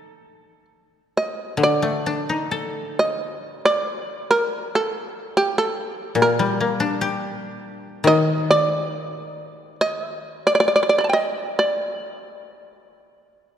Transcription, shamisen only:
0.00 0.65 D5 medium
1.17 1.59 D#5 medium
1.63 2.51 D5 medium
2.51 2.94 A#4 medium
2.99 3.60 D#5 medium
3.65 4.26 D5 medium
4.31 4.70 A#4 medium
4.75 5.33 A4 medium
5.37 5.56 G4 medium
5.58 6.16 A4 medium
6.22 7.41 A#4 medium
8.07 8.47 D#5 loud
8.51 9.75 D5 loud
9.81 10.42 D#5 medium
10.47 10.53 D5 medium
10.55 10.59 D5 medium
10.60 10.67 D5 medium
10.68 10.74 D5 medium
10.76 10.82 D5 medium
10.83 10.88 D5 medium
10.89 10.96 D5 medium
10.98 11.04 D5 medium
10.98 11.04 A#5 soft
11.04 11.09 A5 soft
11.09 11.54 D#5 medium
11.09 11.22 G5 soft
11.59 13.57 D5 medium

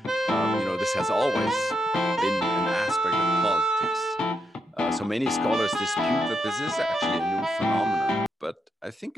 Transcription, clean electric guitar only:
0.05 muted clean electric guitar stroke soft
0.28 0.57 A2 medium
0.28 0.57 G3 medium
0.28 0.56 C4 medium
0.28 0.56 E4 medium
1.00 muted clean electric guitar stroke medium
1.35 1.48 A2 medium
1.35 1.48 G3 medium
1.35 1.47 C4 medium
1.35 1.47 E4 medium
1.71 muted clean electric guitar stroke soft
1.95 2.10 F3 medium
1.95 2.10 C4 medium
1.95 2.10 E4 medium
1.95 2.10 A4 loud
2.18 muted clean electric guitar stroke soft
2.42 2.70 F3 medium
2.42 2.70 C4 medium
2.42 2.69 E4 medium
2.42 2.69 A4 medium
2.88 muted clean electric guitar stroke soft
3.12 3.41 F3 medium
3.12 3.40 C4 medium
3.12 3.40 E4 medium
3.12 3.40 A4 loud
3.83 muted clean electric guitar stroke soft
4.19 4.32 F3 medium
4.19 4.31 C4 medium
4.19 4.31 E4 medium
4.19 4.31 A4 medium
4.55 muted clean electric guitar stroke soft
4.79 4.94 E3 medium
4.79 4.94 B3 medium
4.79 4.94 D4 medium
4.79 4.95 G#4 medium
5.03 muted clean electric guitar stroke soft
5.26 5.54 E3 medium
5.26 5.54 B3 medium
5.26 5.54 D4 medium
5.26 5.53 G#4 medium
5.73 muted clean electric guitar stroke soft
5.97 6.25 E3 medium
5.97 6.25 B3 medium
5.97 6.24 D4 medium
5.97 6.24 G#4 medium
6.67 muted clean electric guitar stroke medium
7.02 7.15 E3 medium
7.02 7.15 B3 medium
7.02 7.14 D4 medium
7.02 7.14 G#4 medium
7.38 muted clean electric guitar stroke soft
7.62 7.77 A2 medium
7.62 7.77 G3 medium
7.62 7.77 C4 medium
7.62 7.78 E4 medium
7.85 muted clean electric guitar stroke soft
8.09 8.26 A2 medium
8.09 8.26 G3 medium
8.09 8.26 C4 medium
8.09 8.26 E4 medium

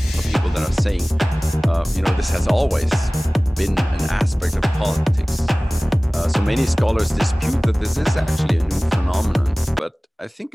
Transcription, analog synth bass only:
0.03 0.10 D#1 medium
0.14 0.21 D#1 loud
0.24 0.32 D#1 medium
0.46 0.53 D#1 medium
0.56 0.64 D#2 loud
0.67 0.74 D#1 medium
0.89 0.96 D#1 medium
0.99 1.07 D#1 loud
1.10 1.17 D#1 medium
1.32 1.39 D#2 medium
1.42 1.49 D#2 loud
1.53 1.60 D#2 medium
1.74 1.82 D#1 medium
1.85 1.92 D#1 loud
1.96 2.03 D#1 medium
2.17 2.24 D#1 medium
2.28 2.35 D#1 loud
2.39 2.46 D#1 medium
2.60 2.67 D#1 medium
2.71 2.78 D#1 medium
2.82 2.89 D#1 medium
3.03 3.10 D#1 medium
3.14 3.21 D#2 loud
3.24 3.32 D#1 medium
3.46 3.53 D#1 medium
3.57 3.64 D#1 loud
3.67 3.74 D#1 medium
3.89 3.96 D#1 medium
3.99 4.07 D#2 loud
4.10 4.17 D#1 medium
4.31 4.39 D#1 medium
4.42 4.49 D#1 loud
4.53 4.60 D#1 medium
4.74 4.82 D#2 medium
4.85 4.92 D#2 loud
4.96 5.03 D#2 medium
5.17 5.24 D#1 medium
5.28 5.35 D#1 loud
5.39 5.46 D#1 medium
5.60 5.67 D#1 medium
5.71 5.78 D#1 loud
5.82 5.89 D#1 loud
6.03 6.10 D#1 medium
6.14 6.21 D#1 loud
6.24 6.32 D#1 medium
6.46 6.53 C#2 medium
6.56 6.64 D#2 medium
6.67 6.74 D#1 medium
6.89 6.96 D#1 medium
6.99 7.07 D#1 loud
7.10 7.17 D#1 medium
7.31 7.39 D#1 medium
7.42 7.49 D#2 loud
7.53 7.60 D#1 medium
7.74 7.82 D#1 medium
7.85 7.92 D#1 loud
7.96 8.03 D#1 medium
8.17 8.24 D#2 medium
8.28 8.35 D#2 loud
8.39 8.46 D#2 medium
8.60 8.67 D#1 medium
8.71 8.78 D#1 loud
8.81 8.89 D#1 medium
9.03 9.10 D#1 medium
9.14 9.21 D#1 loud
9.24 9.32 D#1 loud
9.46 9.53 D#1 medium
9.56 9.64 D#1 loud
9.67 9.74 D#1 medium

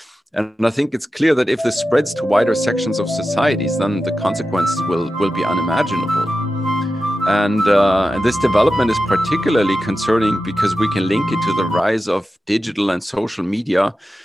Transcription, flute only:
1.58 1.73 E5 loud
1.76 1.92 D5 medium
2.15 2.30 C5 medium
2.33 2.68 C5 medium
2.71 2.86 B4 medium
2.89 3.05 C5 medium
3.08 3.23 E5 loud
3.27 3.42 D5 medium
3.64 3.79 C5 medium
4.02 4.17 D5 medium
4.20 4.36 E5 medium
4.58 4.73 E6 loud
4.77 4.92 D6 medium
5.15 5.30 C6 medium
5.33 5.68 C6 medium
5.70 5.86 B5 medium
5.89 6.05 C6 medium
6.08 6.23 E6 loud
6.27 6.42 D6 medium
6.64 6.80 C6 medium
7.02 7.17 D6 medium
7.20 7.36 E6 medium
7.58 7.73 E6 loud
7.76 7.92 D6 medium
8.14 8.30 C6 medium
8.33 8.68 C6 medium
8.70 8.86 B5 medium
8.89 9.04 C6 medium
9.08 9.24 E6 loud
9.27 9.42 D6 medium
9.64 9.80 C6 medium
10.02 10.17 D6 medium
10.21 10.36 E6 medium
10.58 10.73 E6 loud
10.77 10.92 D6 medium
11.15 11.30 C6 medium
11.33 11.68 C6 medium
11.70 11.80 B5 medium

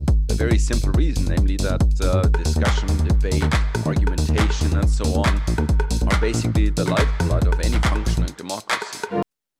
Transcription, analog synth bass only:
0.30 0.36 A1 medium
0.40 0.47 D2 medium
0.73 0.79 G1 medium
0.83 0.90 G1 medium
1.16 1.23 G1 medium
1.27 1.33 G1 medium
1.59 1.66 G1 medium
1.70 1.77 G1 medium
2.02 2.09 G1 medium
2.13 2.20 G2 medium
2.45 2.52 D#2 medium
2.56 2.63 D#2 medium
2.89 2.95 D#2 medium
2.99 3.06 D#2 medium
3.32 3.38 D#2 medium
3.42 3.49 D#2 medium
3.75 3.82 A#1 medium
3.86 3.92 D#2 medium
4.18 4.25 D#2 medium
4.29 4.36 D#2 medium
4.61 4.68 D#2 medium
4.72 4.79 D#2 medium
5.04 5.11 D#2 medium
5.15 5.22 D#2 medium
5.47 5.54 A#1 medium
5.58 5.65 D#2 medium
5.91 5.97 A#1 medium
6.01 6.08 A#1 medium
6.34 6.40 A#1 medium
6.45 6.51 A#1 medium
6.77 6.84 A#1 loud
6.88 6.94 A#1 medium
7.20 7.27 F2 medium
7.31 7.38 A#1 medium
7.63 7.70 A#1 medium
7.74 7.81 A#1 medium
8.07 8.13 A#1 loud
8.17 8.24 A#1 medium

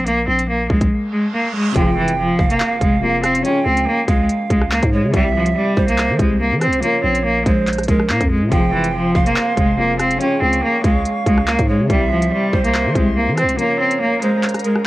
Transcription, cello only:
0.06 0.23 A#3 loud
0.28 0.44 C4 medium
0.49 0.65 A#3 medium
0.70 0.86 G#3 medium
1.12 1.28 G#3 medium
1.33 1.50 A#3 medium
1.54 1.71 G#3 medium
1.76 1.92 F3 medium
1.97 2.13 E3 medium
2.18 2.48 F3 medium
2.50 2.79 A#3 medium
2.81 2.97 G#3 medium
3.03 3.19 A#3 loud
3.24 3.40 C4 medium
3.44 3.61 C#4 medium
3.66 3.82 C4 medium
3.87 4.03 A#3 medium
4.08 4.24 G#3 medium
4.50 4.66 G#3 medium
4.71 4.87 A#3 medium
4.92 5.09 G#3 medium
5.14 5.30 G3 medium
5.35 5.51 F3 medium
5.56 5.86 G3 medium
5.88 6.17 A#3 medium
6.19 6.35 G#3 medium
6.41 6.57 A#3 medium
6.62 6.78 C4 medium
6.82 6.99 A#3 loud
7.04 7.20 C4 medium
7.25 7.41 A#3 medium
7.46 7.62 G#3 medium
7.88 8.05 G#3 medium
8.09 8.26 A#3 medium
8.30 8.47 G#3 medium
8.52 8.68 F3 medium
8.73 8.89 E3 medium
8.94 9.24 F3 medium
9.26 9.55 A#3 medium
9.57 9.73 G#3 medium
9.79 9.95 A#3 medium
10.00 10.16 C4 medium
10.20 10.37 C#4 medium
10.42 10.58 C4 medium
10.63 10.79 A#3 medium
10.84 11.00 G#3 medium
11.26 11.42 G#3 medium
11.47 11.64 A#3 medium
11.69 11.85 G#3 medium
11.90 12.06 G3 medium
12.11 12.27 F3 medium
12.32 12.62 G3 medium
12.64 12.94 A#3 medium
12.95 13.12 G#3 medium
13.17 13.33 A#3 medium
13.38 13.54 C4 medium
13.58 13.75 A#3 loud
13.80 13.96 C4 medium
14.01 14.17 A#3 medium
14.22 14.38 G#3 medium
14.64 14.81 G#3 medium

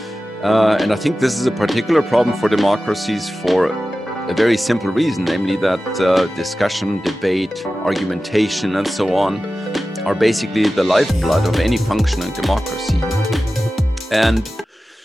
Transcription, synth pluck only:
3.93 4.15 C5 loud
4.29 4.42 C5 medium
4.51 4.73 C5 loud
5.50 5.72 B4 loud
5.86 5.99 B4 medium
6.08 6.30 A4 medium
6.39 7.44 C5 loud
7.51 7.73 B4 loud
7.87 8.00 B4 medium
8.10 8.32 B4 medium
9.08 9.30 A4 loud
9.44 9.57 A4 medium
9.66 9.88 B4 medium
9.97 11.02 C#5 loud
11.09 11.31 C5 loud
11.45 11.58 C5 medium
11.68 11.90 C5 loud
12.66 12.88 B4 loud
13.02 13.15 B4 medium
13.25 13.46 A4 medium
13.56 14.61 C5 loud

